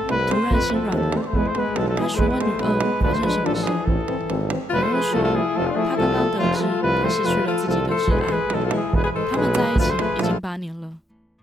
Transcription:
0.07 C2 A3 C4 B4, davul high
0.20 davul high
0.29 A3 C4 C5, davul high
0.50 F2 F3 A3 C4 B4, davul low
0.70 F3 A3 C4, davul high
0.74 A4
0.92 D#2 F3 A3 C4, davul high
0.97 A4
1.03 davul high
1.12 A3 C4, davul high
1.17 C5
1.22 B3 D5, davul high
1.26 A3 C5
1.33 E2 G#3 B3 B4, davul low
1.38 G#3
1.46 C5, davul high
1.51 A3
1.55 G#3 B3 B4, davul high
1.60 G#3
1.75 B1 B3 A4, davul high
1.79 E3 G#3
1.88 F3 A4, davul high
1.97 E3 G#3 B3 G#4, davul high
2.15 G#3 A3 B4 C5, davul low
2.19 E2 B3
2.29 G#3 B4, davul high
2.40 G#3 A3 B3 C5, davul high
2.59 B1 G#3 B3 B4, davul high
2.63 G#3
2.70 davul high
2.81 G#3 B3, davul high
3.01 D2 F3 D4 B4, davul low
3.13 A3 C5, davul high
3.22 F3 G#3 B4, davul high
3.26 D4
3.43 A1 F3 D4 A4, davul high
3.55 F3 A4, davul high
3.63 E3 F3 D4 G#4, davul high
3.85 A1 E3 C4 A4, davul low
4.01 davul high
4.07 E3 C4, davul high
4.21 davul high
4.27 G#1 E3 C4, davul high
4.49 E3 C4, davul high
4.70 F1 F3 A3 F4 B4
4.82 A4 C5
4.91 F3 A3 G#4 B4
5.11 C2 F3 A3 F4 A4
5.23 F4 A4
5.33 F3 A3 E4 G#4
5.55 F1 F3 A3 F4 A4
5.67 F4
5.71 F3 D4
5.75 A3 G#4
5.80 E4
5.95 C2 F3 A3 A4
6.00 F4
6.18 F3 A3
6.38 F1 F3 A3 F4
6.43 C4
6.55 F3 G#4 B4
6.60 A3 F4 A4
6.81 C2 F3 A3 F4 B4
7.02 F3 A3 A4 C5
7.23 F1 F3 A3 F4 B4
7.46 F3 A3 F4 A4
7.66 C2 F3 A3 F4 A4
7.86 F3 A3 C5
7.91 A4
8.08 E1 E3 G#3 G#4 B4, davul low
8.19 A4 C5, davul high
8.29 E3 G#3 G#4 B4, davul high
8.50 B1 E3 G#3 E4 A4, davul high
8.62 F4 A4, davul high
8.71 E3 G#3 E4, davul high
8.77 G#4
8.92 E1 E3 G#3 B4, davul low
8.96 G#4
9.04 G#4 B4, davul high
9.13 E3 G#3 A4 C5
9.34 B1 E3 G#3 G#4 B4, davul high
9.45 davul high
9.55 E3 G#3, davul high
9.76 D2 F3 A3 F4 B4, davul low
9.88 A4 C5, davul high
9.98 F3 A3 G#4 B4, davul high
10.19 A#1 F3 A3 F4 A4, davul high
10.30 F4 A4, davul high

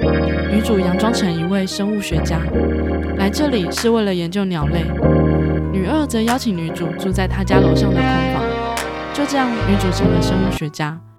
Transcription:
0.00 D#2 D#3 F3 G3 A#3 C#4 D#4 G4 D#5
0.05 A#4
0.45 C#5
0.80 C5
0.85 C#5
1.07 A#4
1.27 G4
1.71 D#4
2.10 D2 F3 G3 C#4
2.50 D#2 D#3 F3 G3 A#3 C#4 D#4
2.54 F#4 A#4
2.60 G4
3.78 clap
4.61 D2 F3 G3 C#4
4.99 D#3 F3 G3 A#3 C#4 D#4
5.03 D#2 C#4 G4 C5
6.29 clap
6.69 F3 G3 C#4
7.12 B1
7.50 C2 C3 C4 D4 D#4 C5 D5 D#5 A#5
7.54 G4 A#4
7.97 C4
8.39 A#3
8.78 A#2 D#3 G3, clap
9.61 G#1
9.99 A1 C3 G3 C4 D#4
10.03 C3 D#3 A3 G4 A4 G5 A5
10.45 A#3

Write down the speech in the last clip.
女主佯装成一位生物学家，来这里是为了研究鸟类。女二则邀请女主住在她家楼上的空房。就这样，女主成了生物学家，